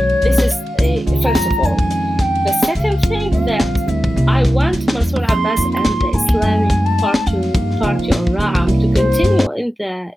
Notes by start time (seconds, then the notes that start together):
Already playing: B1 D#3 G#3 C#4 F#4 C#5
0.09 ride
0.22 B1, hi-hat pedal, ride
0.38 snare
0.50 F5, hi-hat pedal, ride
0.66 ride
0.78 C#2 D#3 G#3 C#4 F4, kick, hi-hat pedal, ride
0.95 snare
1.06 C#2 D#3 G#3 C#4 F4, hi-hat pedal, ride
1.23 A#5, ride
1.34 F2, snare, hi-hat pedal, ride
1.51 kick
1.62 F2 D#3 G#3 C#4 D#4 G#5, hi-hat pedal, ride
1.78 F2, kick, ride
1.90 hi-hat pedal, ride
2.19 G5, kick, snare, hi-hat pedal, ride
2.35 ride
2.47 snare, hi-hat pedal, ride
2.63 muted upright bass stroke, snare
2.75 C#2 F5, hi-hat pedal, ride
2.92 ride
3.03 G1 D3 G3 C4 F4, kick, hi-hat pedal, ride
3.19 snare
3.31 D2 D3 G3 C4 F4 F5, hi-hat pedal, ride
3.48 muted upright bass stroke, ride
3.60 A#1, snare, hi-hat pedal, ride
3.75 kick
3.86 D2 D3 G3 C4 E4 E5, hi-hat pedal, ride
4.04 A#1, kick, ride
4.16 C2 G3 A#3 C#4 E4, hi-hat pedal, ride
4.45 kick, snare, hi-hat pedal, ride
4.60 ride
4.73 C#2, snare, hi-hat pedal, ride
4.88 snare
5.00 E2, snare, hi-hat pedal
5.16 floor tom
5.27 F2 F3 A#3 D#4 G#4 C6, kick, hi-hat pedal, ride
5.57 F2 F3 A#3 D#4 F4, hi-hat pedal, ride
5.72 C6, ride
5.85 G#2, snare, hi-hat pedal, ride
6.01 kick
6.13 G#2 F3 A#3 D#4 G#4 G#5, hi-hat pedal, ride
6.29 D#2, kick, ride
6.42 F#2 G#3 A3 C4 D#4, hi-hat pedal, ride
6.70 kick, snare, hi-hat pedal, ride
6.85 A5, ride
6.98 hi-hat pedal, ride
7.14 muted upright bass stroke, snare
7.26 F2 F5, hi-hat pedal, ride
7.43 snare, ride
7.54 G2 F3 A#3 D#4 G4, kick, hi-hat pedal, ride
7.71 snare
7.82 C#3 F3 A#3 D#4 F4, hi-hat pedal, ride
7.98 muted upright bass stroke, ride
8.10 A#2, snare, hi-hat pedal, ride
8.27 kick
8.38 C#3 F3 A#3 D#4 G4, hi-hat pedal, ride
8.55 C#2, kick, ride
8.66 C2 G3 A#3 C#4 E4, hi-hat pedal, ride
8.96 C5, kick, hi-hat pedal, ride
9.12 ride
9.23 G2, snare, hi-hat pedal, ride
9.39 snare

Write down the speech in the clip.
this is uh, first of all. The second thing that I want Mansour Abbas and the Islamic Party, Party or Ra'am to continue in the